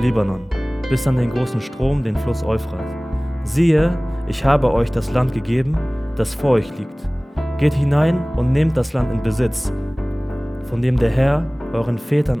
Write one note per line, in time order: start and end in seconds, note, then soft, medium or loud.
0.00 0.47 G1 loud
0.00 0.32 G2 loud
0.00 0.32 F3 medium
0.00 0.32 A3 medium
0.00 0.33 C4 medium
0.00 0.33 D4 medium
0.00 0.48 B4 medium
0.51 1.17 A1 medium
0.51 1.13 G2 medium
0.51 1.13 F3 medium
0.51 1.14 A3 medium
0.51 1.14 C4 loud
0.51 1.14 D4 loud
0.51 0.81 A4 medium
0.83 1.31 C5 medium
1.16 1.43 G1 medium
1.16 2.07 G2 loud
1.16 2.08 F3 medium
1.16 2.08 A3 medium
1.16 2.08 C4 medium
1.16 2.08 D4 loud
1.36 1.65 G4 medium
1.82 1.97 F1 medium
2.15 3.08 D2 loud
2.15 2.75 D2 medium
2.15 2.75 F3 medium
2.15 2.75 A3 medium
2.15 2.76 C4 medium
2.15 2.76 E4 loud
2.78 3.55 D2 loud
2.78 3.55 F3 medium
2.78 3.55 A3 medium
2.78 3.56 C4 medium
2.78 3.56 E4 loud
3.12 3.66 C2 medium
3.78 4.10 G1 loud
3.78 4.43 D2 medium
3.78 4.42 F3 medium
3.78 4.42 A3 medium
3.78 4.42 C4 medium
3.78 4.43 E4 loud
4.10 4.37 A1 loud
4.43 4.70 G1 loud
4.43 4.64 G2 loud
4.43 4.64 F3 medium
4.43 4.64 A3 medium
4.43 4.65 C4 medium
4.43 4.65 D4 loud
4.75 5.69 G1 loud
4.75 5.05 G2 medium
4.75 5.06 F3 medium
4.75 5.06 A3 medium
4.75 5.06 C4 medium
4.75 5.06 D4 loud
5.07 5.54 G2 medium
5.07 5.54 F3 medium
5.07 5.54 A3 medium
5.07 5.54 C4 medium
5.07 5.54 D4 medium
5.73 6.39 A1 medium
5.73 6.35 G2 medium
5.73 6.35 F3 medium
5.73 6.35 A3 medium
5.73 6.35 C4 medium
5.73 6.35 D4 loud
6.38 6.65 G1 medium
6.38 7.29 G2 medium
6.38 7.29 F3 medium
6.38 7.29 A3 medium
6.38 7.30 C4 medium
6.38 7.30 D4 loud
7.04 7.19 F1 medium
7.36 8.30 D2 loud
7.36 7.97 D2 medium
7.36 7.97 F3 medium
7.36 7.97 A3 medium
7.36 7.97 C4 medium
7.36 7.98 E4 loud
8.00 8.77 D2 loud
8.00 8.77 F3 medium
8.00 8.77 A3 medium
8.00 8.77 C4 medium
8.00 8.78 E4 loud
8.34 8.87 C2 medium
8.99 9.32 G1 loud
8.99 9.65 D2 medium
8.99 9.63 F3 medium
8.99 9.64 A3 medium
8.99 9.64 C4 medium
8.99 9.65 E4 loud
9.32 9.58 A1 medium
9.64 9.91 G1 loud
9.64 9.86 G2 loud
9.64 9.86 F3 medium
9.64 9.86 A3 medium
9.64 9.86 C4 medium
9.64 9.86 D4 loud
9.97 10.91 G1 loud
9.97 10.27 G2 medium
9.97 10.28 F3 medium
9.97 10.28 A3 medium
9.97 10.28 C4 medium
9.97 10.28 D4 loud
10.29 10.76 G2 loud
10.29 10.76 F3 medium
10.29 10.76 A3 medium
10.29 10.76 C4 medium
10.29 10.76 D4 medium
10.95 11.60 A1 medium
10.95 11.57 G2 medium
10.95 11.57 F3 medium
10.95 11.57 A3 medium
10.95 11.57 C4 medium
10.95 11.57 D4 loud
11.60 11.87 G1 medium
11.60 12.35 G2 loud
11.60 12.35 F3 medium
11.60 12.35 A3 medium
11.60 12.35 C4 medium
11.60 12.35 D4 loud
12.25 12.35 F1 medium